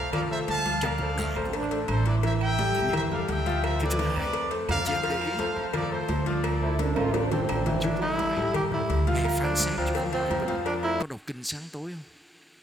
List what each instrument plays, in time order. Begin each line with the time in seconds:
Already playing: upright bass C2, trumpet section D5 F5
0.13 grand piano F3 F4 F5, trumpet section A4 D5, cowbell, high conga, low conga, low agogo, claves
0.30 grand piano A3 A4 C5, trumpet section C5 E5, high conga
0.48 upright bass D2, trumpet section F5 A5, cowbell, high conga, low agogo
0.66 grand piano F3 F4 F5, cowbell, high conga
0.83 trumpet section D5 F5, cowbell, high conga, low agogo, claves
1.01 grand piano A3 A4 C5, high conga
1.18 trombone section A3, cowbell, high conga, low agogo
1.36 upright bass A1, grand piano A3 A4 C5, high conga, low agogo, claves
1.46 trombone section C4
1.53 trombone section D4, cowbell, high conga
1.71 grand piano A3 A4 C5, cowbell, high conga
1.88 upright bass A1, trumpet section A4 C5, cowbell, high conga, low agogo, claves
2.06 grand piano E3 E4 E5, trumpet section B4 D5, cowbell, high conga
2.23 grand piano E3 E4 E5, trumpet section C5 E5, cowbell, high conga, low agogo
2.41 trumpet section E5 G5, high conga, low agogo, claves
2.59 grand piano G3 G4 A4, cowbell, high conga
2.76 upright bass E2, high conga, low agogo
2.93 grand piano E3 E4 E5, trumpet section C5 E5, cowbell, high conga, low conga, low agogo, claves
3.11 grand piano G3 G4 A4, trumpet section D5 F5, high conga, low conga
3.29 upright bass D2, trumpet section E5 G5, cowbell, high conga, low agogo
3.46 grand piano F3 F4 F5, cowbell, high conga
3.64 trumpet section C5 E5, cowbell, high conga, low agogo, claves
3.81 grand piano A3 C4 A4, trumpet section B4 D5, high conga
3.99 cowbell, high conga, low agogo
4.16 upright bass F2, grand piano A3 C4 A4, trumpet section B4 D5, high conga, low agogo, claves
4.33 cowbell, high conga
4.51 grand piano A3 A4 C5, cowbell, high conga
4.68 upright bass F2, trumpet section D5 F5, cowbell, high conga, low timbale, low agogo, claves
4.86 grand piano F3 F4 F5, trumpet section C5 F5, cowbell, high conga
5.03 grand piano F3 F4 F5, cowbell, high conga, low agogo
5.21 high conga, low agogo, claves
5.39 grand piano A3 A4 C5, cowbell, high conga
5.56 upright bass F2, high conga, low agogo
5.74 grand piano F3 F4 F5, trumpet section A4 D5, cowbell, high conga, low conga, low agogo, claves
5.91 grand piano A3 A4 C5, trumpet section A4 C5, high conga
6.08 upright bass D2, cowbell, high conga, low timbale, low agogo
6.26 grand piano F3 F4 F5, trumpet section A4 D5, cowbell, high conga
6.44 cowbell, high conga, low agogo, claves
6.61 grand piano A3 A4 C5, trombone section E4, high conga
6.79 trombone section D4, cowbell, high conga, high timbale, low agogo
6.96 upright bass A1, grand piano A3 A4 C5, trombone section F4, high conga, high timbale, low agogo, claves
7.14 trombone section D4, cowbell, low timbale
7.32 grand piano A3 A4 C5, tenor saxophone C4, trombone section D4, cowbell, low conga, low timbale
7.49 upright bass A1, trombone section D4, cowbell, low timbale, low agogo, claves
7.66 grand piano E3 E4 E5, cowbell, low conga, low timbale
7.84 grand piano E3 E4 E5, tenor saxophone D4, cowbell, high conga, low agogo
8.01 grand piano G3 G4 A4, tenor saxophone E4, high conga, low agogo
8.19 cowbell, high conga
8.37 upright bass A2, grand piano G3 G4 A4, high conga, low agogo
8.54 tenor saxophone G4, cowbell, high conga, low conga, low agogo
8.72 grand piano G3 G4 A4, tenor saxophone E4, high conga, low conga
8.89 upright bass D2, cowbell, high conga, low agogo
9.07 grand piano F3 F4 F5, tenor saxophone F4, cowbell, high conga
9.25 cowbell, high conga, low agogo
9.42 grand piano A3 A4 C5, tenor saxophone D4, high conga
9.60 cowbell, high conga, low agogo
9.77 upright bass D2, grand piano F3 F4 F5, tenor saxophone C4, high conga, low agogo
9.95 tenor saxophone C4, cowbell, high conga
10.12 grand piano F3 F4 F5, tenor saxophone C4, cowbell, high conga
10.30 upright bass F2, cowbell, high conga, low timbale, low agogo
10.48 grand piano F3 F4 F5, tenor saxophone C4, cowbell, high conga
10.65 grand piano F3 F4 F5, tenor saxophone D4, cowbell, high conga, low agogo
10.83 grand piano A3 A4 C5, tenor saxophone E4, high conga, low agogo